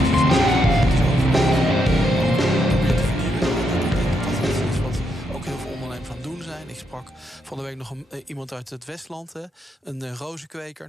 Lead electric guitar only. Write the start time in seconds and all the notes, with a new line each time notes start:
0.14 C6
0.30 G5
0.47 F#5
0.65 F5
1.35 G5
1.52 D#5
1.70 C5
1.86 A#4
2.04 C5
5.47 G5
5.64 D#5
5.82 C5
6.00 C5
6.17 C5
7.00 G5
7.18 D#5
7.37 C5
7.51 A#4
7.68 C5
7.86 C5